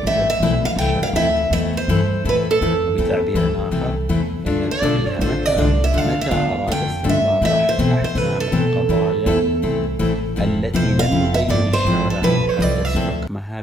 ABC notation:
X:1
M:4/4
L:1/16
Q:"Swing" 1/4=162
K:Am
V:1 name="Steel-string acoustic guitar"
e2 e4 f2 g2 f2 e4 | e2 c6 B2 A6- | A8- A2 z6 | z2 d6 c2 d4 e2 |
f2 f6 g4 e4 | e2 c4 c2 B2 A6- | A8- A2 z6 | z4 c2 f4 e2 d2 c2- |
c2 A2 B2 c2 d2 e6 |]
V:2 name="Steel-string acoustic guitar"
[E,A,CEA]2 z2 [E,A,CEA] z3 [E,A,CEA]2 z2 [E,A,CEA] z3 | [E,A,CEA]2 z2 [E,A,CEA] z3 [E,A,CEA]2 z2 [E,A,CEA] z3 | [E,A,CEA]2 z2 [E,A,CEA] z3 [E,A,CEA]2 z2 [E,A,CEA] z3 | [D,A,DFA]2 z2 [D,A,DFA] z3 [D,A,DFA]2 z2 [D,A,DFA] z3 |
[D,A,DFA]2 z2 [D,A,DFA] z3 [D,A,DFA]2 z2 [D,A,DFA] z3 | [E,A,CEA]2 z2 [E,A,CEA] z3 [E,A,CEA]2 z2 [E,A,CEA] z3 | [E,A,CEA]2 z2 [E,A,CEA] z3 [E,A,CEA]2 z2 [E,A,CEA] z3 | [F,CEA]2 z2 [F,CEA] z3 [F,CEA]2 z2 [F,CEA] z3 |
[F,CEA]2 z2 [F,CEA] z3 [F,CEA]2 z2 [F,CEA] z3 |]
V:3 name="Upright bass" clef=bass
A,,,4 B,,,2 z2 C,,2 z2 D,,4 | E,,4 G,,4 A,,4 F,,4 | E,,4 D,,2 z2 C,,4 E,,4 | D,,4 B,,,2 z2 A,,,4 C,,4 |
D,,4 E,,4 F,,4 G,,4 | A,,4 B,,2 z2 C,4 B,,4 | A,,4 E,,4 C,,4 A,,,4 | F,,,4 E,,,4 F,,,4 G,,,4 |
A,,,4 B,,,2 z2 C,,4 D,,4 |]